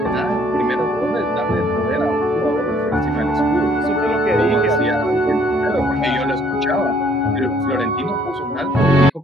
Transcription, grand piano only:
0, 0, Header, 1, 2, 480
1, 0, Start_track
1, 0, Tempo, 709220
1, 45, Time_signature, 4, 2, 24, 8
1, 3404, Tempo, 744417
1, 6027, End_track
2, 0, Start_track
2, 0, Title_t, "Grand piano"
2, 0, Program_c, 0, 0
2, 0, Control_c, 0, 64, 127
2, 37, Note_on_c, 0, 35, 42
2, 59, Control_c, 0, 64, 0
2, 175, Control_c, 0, 64, 127
2, 199, Note_on_c, 0, 57, 31
2, 360, Note_on_c, 0, 62, 30
2, 464, Note_off_c, 0, 57, 0
2, 530, Note_on_c, 0, 66, 31
2, 625, Note_off_c, 0, 62, 0
2, 688, Note_on_c, 0, 62, 34
2, 790, Note_off_c, 0, 66, 0
2, 855, Note_on_c, 0, 57, 28
2, 947, Note_off_c, 0, 62, 0
2, 984, Note_off_c, 0, 35, 0
2, 1010, Note_on_c, 0, 42, 39
2, 1111, Note_off_c, 0, 57, 0
2, 1174, Note_on_c, 0, 57, 36
2, 1270, Note_off_c, 0, 42, 0
2, 1335, Note_on_c, 0, 62, 39
2, 1433, Note_off_c, 0, 57, 0
2, 1493, Note_on_c, 0, 66, 39
2, 1594, Note_off_c, 0, 62, 0
2, 1651, Note_on_c, 0, 62, 42
2, 1753, Note_off_c, 0, 66, 0
2, 1812, Note_on_c, 0, 57, 37
2, 1910, Note_off_c, 0, 62, 0
2, 1974, Note_on_c, 0, 38, 48
2, 1975, Note_off_c, 0, 57, 0
2, 1991, Control_c, 0, 64, 0
2, 2089, Control_c, 0, 64, 127
2, 2129, Note_on_c, 0, 57, 39
2, 2293, Note_on_c, 0, 62, 40
2, 2381, Note_off_c, 0, 57, 0
2, 2447, Note_on_c, 0, 66, 40
2, 2541, Note_off_c, 0, 62, 0
2, 2596, Note_on_c, 0, 62, 43
2, 2697, Note_off_c, 0, 66, 0
2, 2749, Note_on_c, 0, 57, 40
2, 2853, Note_off_c, 0, 62, 0
2, 2891, Note_off_c, 0, 38, 0
2, 2916, Note_on_c, 0, 45, 40
2, 3010, Note_off_c, 0, 57, 0
2, 3075, Note_on_c, 0, 57, 37
2, 3175, Note_off_c, 0, 45, 0
2, 3237, Note_on_c, 0, 62, 36
2, 3337, Note_off_c, 0, 57, 0
2, 3400, Note_on_c, 0, 66, 36
2, 3495, Note_off_c, 0, 62, 0
2, 3559, Note_on_c, 0, 62, 34
2, 3652, Note_off_c, 0, 66, 0
2, 3717, Note_on_c, 0, 57, 32
2, 3811, Note_off_c, 0, 62, 0
2, 3876, Note_off_c, 0, 57, 0
2, 3877, Note_on_c, 0, 37, 37
2, 3889, Control_c, 0, 64, 0
2, 3982, Control_c, 0, 64, 127
2, 4033, Note_on_c, 0, 61, 25
2, 4193, Note_on_c, 0, 66, 25
2, 4293, Note_off_c, 0, 61, 0
2, 4357, Note_on_c, 0, 68, 29
2, 4453, Note_off_c, 0, 66, 0
2, 4520, Note_on_c, 0, 66, 25
2, 4615, Note_off_c, 0, 68, 0
2, 4675, Note_on_c, 0, 61, 26
2, 4776, Note_off_c, 0, 66, 0
2, 4815, Note_off_c, 0, 37, 0
2, 4832, Note_on_c, 0, 44, 25
2, 4934, Note_off_c, 0, 61, 0
2, 4993, Note_on_c, 0, 61, 23
2, 5092, Note_off_c, 0, 44, 0
2, 5156, Note_on_c, 0, 66, 25
2, 5253, Note_off_c, 0, 61, 0
2, 5311, Note_on_c, 0, 68, 26
2, 5415, Note_off_c, 0, 66, 0
2, 5480, Note_on_c, 0, 66, 23
2, 5576, Note_off_c, 0, 68, 0
2, 5641, Note_on_c, 0, 61, 24
2, 5741, Note_off_c, 0, 66, 0
2, 5803, Note_on_c, 0, 42, 48
2, 5804, Note_off_c, 0, 61, 0
2, 5819, Control_c, 0, 64, 0
2, 5936, Control_c, 0, 64, 127
2, 5964, Note_on_c, 0, 57, 40
2, 6027, Note_off_c, 0, 42, 0
2, 6027, Note_off_c, 0, 57, 0
2, 6027, End_track
0, 0, End_of_file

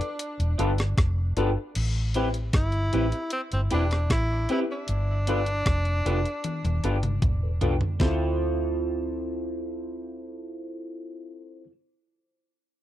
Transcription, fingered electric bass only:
0, 0, Header, 1, 2, 480
1, 0, Start_track
1, 0, Tempo, 780234
1, 1079, Time_signature, 4, 2, 24, 8
1, 7890, End_track
2, 0, Start_track
2, 0, Title_t, "Fingered electric bass"
2, 0, Program_c, 0, 33
2, 242, Note_on_c, 0, 28, 95
2, 349, Note_off_c, 0, 28, 0
2, 364, Note_on_c, 0, 31, 86
2, 581, Note_off_c, 0, 31, 0
2, 603, Note_on_c, 0, 29, 83
2, 821, Note_off_c, 0, 29, 0
2, 841, Note_on_c, 0, 31, 92
2, 952, Note_off_c, 0, 31, 0
2, 1084, Note_on_c, 0, 33, 101
2, 1537, Note_off_c, 0, 33, 0
2, 1561, Note_on_c, 0, 31, 96
2, 1780, Note_off_c, 0, 31, 0
2, 1806, Note_on_c, 0, 33, 89
2, 1915, Note_off_c, 0, 33, 0
2, 2171, Note_on_c, 0, 31, 78
2, 2275, Note_off_c, 0, 31, 0
2, 2292, Note_on_c, 0, 28, 88
2, 2506, Note_off_c, 0, 28, 0
2, 2524, Note_on_c, 0, 33, 80
2, 2742, Note_off_c, 0, 33, 0
2, 3007, Note_on_c, 0, 31, 100
2, 3459, Note_off_c, 0, 31, 0
2, 3486, Note_on_c, 0, 29, 102
2, 3703, Note_off_c, 0, 29, 0
2, 3727, Note_on_c, 0, 29, 81
2, 3836, Note_off_c, 0, 29, 0
2, 4087, Note_on_c, 0, 28, 89
2, 4193, Note_off_c, 0, 28, 0
2, 4207, Note_on_c, 0, 31, 90
2, 4424, Note_off_c, 0, 31, 0
2, 4445, Note_on_c, 0, 28, 89
2, 4663, Note_off_c, 0, 28, 0
2, 4686, Note_on_c, 0, 36, 77
2, 4796, Note_off_c, 0, 36, 0
2, 4924, Note_on_c, 0, 38, 94
2, 7159, Note_off_c, 0, 38, 0
2, 7890, End_track
0, 0, End_of_file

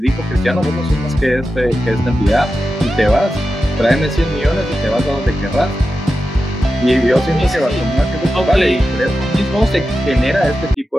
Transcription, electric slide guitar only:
0, 0, Header, 1, 2, 480
1, 0, Start_track
1, 0, Tempo, 545455
1, 70, Time_signature, 4, 2, 24, 8
1, 9456, End_track
2, 0, Start_track
2, 0, Title_t, "Electric slide guitar"
2, 0, Program_c, 0, 29
2, 2016, Note_on_c, 0, 74, 109
2, 2485, Note_on_c, 0, 78, 89
2, 2500, Note_off_c, 0, 74, 0
2, 2723, Note_off_c, 0, 78, 0
2, 2726, Note_on_c, 0, 76, 99
2, 2964, Note_on_c, 0, 74, 99
2, 2968, Note_off_c, 0, 76, 0
2, 3316, Note_off_c, 0, 74, 0
2, 3320, Note_on_c, 0, 73, 77
2, 3653, Note_off_c, 0, 73, 0
2, 3677, Note_on_c, 0, 71, 76
2, 3907, Note_off_c, 0, 71, 0
2, 3918, Note_on_c, 0, 71, 103
2, 4157, Note_on_c, 0, 74, 82
2, 4164, Note_off_c, 0, 71, 0
2, 4603, Note_off_c, 0, 74, 0
2, 5851, Note_on_c, 0, 76, 115
2, 6321, Note_on_c, 0, 79, 86
2, 6337, Note_off_c, 0, 76, 0
2, 6553, Note_off_c, 0, 79, 0
2, 6556, Note_on_c, 0, 78, 103
2, 6621, Note_off_c, 0, 78, 0
2, 6781, Note_on_c, 0, 76, 104
2, 7263, Note_off_c, 0, 76, 0
2, 7273, Note_on_c, 0, 76, 102
2, 7750, Note_on_c, 0, 72, 99
2, 7768, Note_off_c, 0, 76, 0
2, 8098, Note_off_c, 0, 72, 0
2, 8109, Note_on_c, 0, 72, 86
2, 8465, Note_off_c, 0, 72, 0
2, 8469, Note_on_c, 0, 74, 75
2, 8692, Note_off_c, 0, 74, 0
2, 8696, Note_on_c, 0, 76, 85
2, 9387, Note_off_c, 0, 76, 0
2, 9456, End_track
0, 0, End_of_file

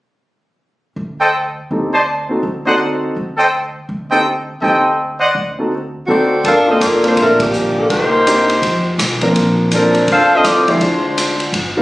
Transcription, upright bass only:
0, 0, Header, 1, 2, 480
1, 0, Start_track
1, 0, Key_signature, -2, "minor"
1, 0, Tempo, 364299
1, 805, Time_signature, 4, 2, 24, 8
1, 15573, End_track
2, 0, Start_track
2, 0, Title_t, "Upright bass"
2, 0, Program_c, 0, 32
2, 1269, Note_on_c, 0, 38, 68
2, 2043, Note_off_c, 0, 38, 0
2, 2247, Note_on_c, 0, 38, 65
2, 3013, Note_off_c, 0, 38, 0
2, 3199, Note_on_c, 0, 38, 67
2, 3969, Note_off_c, 0, 38, 0
2, 4168, Note_on_c, 0, 38, 64
2, 4934, Note_off_c, 0, 38, 0
2, 5122, Note_on_c, 0, 38, 74
2, 5891, Note_off_c, 0, 38, 0
2, 6086, Note_on_c, 0, 38, 68
2, 6853, Note_off_c, 0, 38, 0
2, 7046, Note_on_c, 0, 38, 72
2, 7813, Note_off_c, 0, 38, 0
2, 8013, Note_on_c, 0, 38, 65
2, 8458, Note_off_c, 0, 38, 0
2, 8482, Note_on_c, 0, 31, 74
2, 8932, Note_off_c, 0, 31, 0
2, 8968, Note_on_c, 0, 29, 72
2, 9415, Note_off_c, 0, 29, 0
2, 9445, Note_on_c, 0, 34, 75
2, 10358, Note_off_c, 0, 34, 0
2, 10407, Note_on_c, 0, 36, 78
2, 11319, Note_off_c, 0, 36, 0
2, 11356, Note_on_c, 0, 41, 71
2, 11807, Note_off_c, 0, 41, 0
2, 11831, Note_on_c, 0, 35, 70
2, 12284, Note_off_c, 0, 35, 0
2, 12316, Note_on_c, 0, 34, 75
2, 13232, Note_off_c, 0, 34, 0
2, 13279, Note_on_c, 0, 29, 76
2, 14193, Note_off_c, 0, 29, 0
2, 14235, Note_on_c, 0, 38, 77
2, 15150, Note_off_c, 0, 38, 0
2, 15185, Note_on_c, 0, 31, 74
2, 15573, Note_off_c, 0, 31, 0
2, 15573, End_track
0, 0, End_of_file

